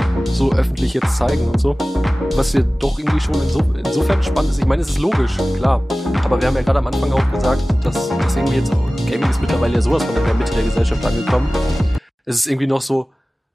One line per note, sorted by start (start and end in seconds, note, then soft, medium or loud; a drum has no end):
0.00 0.21 F2 medium
0.00 0.12 G#3 medium
0.00 0.12 C#4 medium
0.00 0.12 F4 medium
0.00 0.12 A#4 loud
0.00 kick loud
0.00 clap loud
0.15 0.33 G#3 medium
0.15 0.33 C#4 medium
0.15 0.34 F4 medium
0.15 0.34 A#4 loud
0.26 0.46 A#1 medium
0.26 open hi-hat loud
0.52 0.72 A#1 medium
0.52 kick loud
0.77 0.88 A#1 medium
0.77 open hi-hat loud
1.03 kick loud
1.03 clap loud
1.18 1.50 D#1 medium
1.28 1.43 F#3 medium
1.28 1.43 C#4 medium
1.28 1.43 D#4 medium
1.28 1.43 A#4 medium
1.28 open hi-hat loud
1.54 1.65 D#1 loud
1.54 kick loud
1.79 1.93 F#3 medium
1.79 1.93 C#4 medium
1.79 1.93 D#4 medium
1.79 1.93 A#4 loud
1.79 open hi-hat loud
1.95 2.27 A#1 medium
1.95 2.17 F#3 medium
1.95 2.17 C#4 medium
1.95 2.17 D#4 medium
1.95 2.17 A#4 loud
2.05 kick loud
2.05 clap loud
2.20 2.38 F#3 medium
2.20 2.39 C#4 medium
2.20 2.39 D#4 medium
2.20 2.39 A#4 loud
2.31 2.51 D#1 medium
2.31 open hi-hat loud
2.57 2.77 D#1 medium
2.57 kick loud
2.82 2.94 D#1 medium
2.82 open hi-hat loud
3.08 kick loud
3.08 clap loud
3.23 3.55 D#1 medium
3.33 3.48 F#3 medium
3.33 3.48 C#4 medium
3.33 3.48 D#4 medium
3.33 3.48 A#4 medium
3.33 open hi-hat loud
3.49 open hi-hat medium
3.59 3.70 F#1 loud
3.59 kick loud
3.84 3.98 F#3 medium
3.84 3.98 C#4 medium
3.84 3.98 D#4 medium
3.84 3.98 A#4 loud
3.84 open hi-hat loud
4.00 4.32 C#2 medium
4.00 4.22 F#3 medium
4.00 4.22 C#4 medium
4.00 4.22 D#4 medium
4.00 4.23 A#4 loud
4.11 kick loud
4.11 clap loud
4.25 4.43 F#3 medium
4.25 4.44 C#4 medium
4.25 4.44 D#4 medium
4.25 4.44 A#4 loud
4.36 4.56 F#1 loud
4.36 open hi-hat loud
4.62 4.82 F#1 medium
4.62 kick loud
4.88 4.99 F#1 medium
4.88 open hi-hat loud
5.13 kick loud
5.13 clap loud
5.29 5.60 F#1 medium
5.38 5.53 F#3 medium
5.38 5.53 C#4 medium
5.38 5.53 D#4 medium
5.38 5.53 A#4 medium
5.38 open hi-hat loud
5.64 5.76 F1 loud
5.64 kick loud
5.90 6.03 F3 medium
5.90 6.03 C4 medium
5.90 6.03 D#4 medium
5.90 6.03 G#4 loud
5.90 open hi-hat loud
6.05 6.37 C2 medium
6.05 6.27 F3 medium
6.05 6.27 C4 medium
6.05 6.28 D#4 medium
6.05 6.28 G#4 loud
6.16 kick loud
6.16 clap loud
6.31 6.49 F3 medium
6.31 6.49 C4 medium
6.31 6.49 D#4 medium
6.31 6.49 G#4 loud
6.41 6.61 F1 loud
6.41 open hi-hat loud
6.67 6.87 F1 medium
6.67 kick loud
6.92 7.35 C2 loud
6.92 7.30 F3 medium
6.92 7.30 C4 medium
6.92 7.30 D#4 medium
6.92 7.30 G#4 medium
6.92 open hi-hat loud
7.18 kick loud
7.18 clap loud
7.33 7.65 F1 medium
7.33 7.41 F3 medium
7.33 7.41 C4 medium
7.33 7.42 D#4 medium
7.33 7.42 G#4 medium
7.43 7.58 F3 medium
7.43 7.58 C4 medium
7.43 7.58 D#4 medium
7.43 7.59 G#4 medium
7.43 open hi-hat loud
7.59 open hi-hat medium
7.70 7.81 A#1 loud
7.70 9.47 G#3 medium
7.70 9.47 C#4 medium
7.70 9.47 A#4 medium
7.70 11.98 F5 medium
7.70 11.98 F6 medium
7.70 kick loud
7.70 closed hi-hat medium
7.85 high conga medium
7.85 low conga medium
7.95 8.08 G#3 medium
7.95 8.08 C#4 medium
7.95 8.08 F4 medium
7.95 8.09 A#4 loud
7.95 closed hi-hat medium
7.95 open hi-hat loud
8.10 8.42 F2 medium
8.10 8.32 G#3 medium
8.10 8.32 C#4 medium
8.10 8.33 F4 medium
8.10 8.33 A#4 loud
8.10 snare soft
8.21 kick loud
8.21 snare loud
8.21 clap loud
8.21 closed hi-hat medium
8.36 8.54 G#3 medium
8.36 8.54 C#4 medium
8.36 8.54 F4 medium
8.36 8.54 A#4 loud
8.36 snare soft
8.46 8.66 A#1 loud
8.46 closed hi-hat medium
8.46 open hi-hat loud
8.72 8.92 A#1 medium
8.72 kick loud
8.72 closed hi-hat medium
8.88 low conga medium
8.98 9.09 A#1 medium
8.98 closed hi-hat medium
8.98 open hi-hat loud
9.13 closed hi-hat soft
9.23 kick loud
9.23 snare loud
9.23 clap loud
9.23 closed hi-hat medium
9.39 9.70 D#1 medium
9.48 9.63 F#3 medium
9.48 11.98 F#3 medium
9.48 9.63 C#4 medium
9.48 11.98 D#4 medium
9.48 9.63 D#4 medium
9.48 9.64 A#4 medium
9.48 11.78 C#5 medium
9.48 closed hi-hat medium
9.48 open hi-hat loud
9.48 high conga medium
9.64 closed hi-hat soft
9.75 9.86 D#1 loud
9.75 kick loud
9.75 closed hi-hat medium
9.90 snare soft
9.90 low conga medium
10.00 10.13 F#3 loud
10.00 10.13 C#4 medium
10.00 10.14 D#4 medium
10.00 10.14 A#4 loud
10.00 closed hi-hat medium
10.00 open hi-hat loud
10.15 10.47 A#1 medium
10.15 10.37 F#3 medium
10.15 10.38 C#4 medium
10.15 10.38 D#4 medium
10.15 10.38 A#4 loud
10.15 snare soft
10.26 kick loud
10.26 snare loud
10.26 clap loud
10.26 closed hi-hat loud
10.41 10.59 F#3 medium
10.41 10.59 C#4 medium
10.41 10.59 D#4 medium
10.41 10.59 A#4 loud
10.41 closed hi-hat soft
10.52 10.72 D#1 medium
10.52 open hi-hat loud
10.52 open hi-hat medium
10.77 10.97 D#1 medium
10.77 kick loud
10.77 closed hi-hat medium
10.93 snare medium
10.93 low conga medium
11.03 11.14 D#1 medium
11.03 closed hi-hat medium
11.03 open hi-hat loud
11.03 high conga medium
11.28 kick loud
11.28 snare loud
11.28 clap loud
11.28 closed hi-hat medium
11.44 11.75 D#1 medium
11.54 11.68 F#3 medium
11.54 11.68 C#4 medium
11.54 11.69 D#4 medium
11.54 11.69 A#4 medium
11.54 snare medium
11.54 closed hi-hat medium
11.54 open hi-hat loud
11.62 snare medium
11.62 closed hi-hat medium
11.69 snare medium
11.69 closed hi-hat medium
11.69 open hi-hat medium
11.69 high conga medium
11.75 snare medium
11.75 closed hi-hat medium
11.80 11.91 F#1 loud
11.80 11.98 A#4 medium
11.80 kick loud
11.80 closed hi-hat medium
11.95 high conga medium
11.95 low conga medium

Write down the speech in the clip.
so öffentlich jetzt zeigen und so. Was ja doch irgendwie schon inso, insofern spannend ist. Ich meine, es ist logisch, klar. Aber wir haben ja gerade am Anfang auch gesagt, dass, dass irgendwie jetzt Gaming ist mittlerweile ja sowas von in der Mitte der Gesellschaft angekommen. Es ist irgendwie noch so,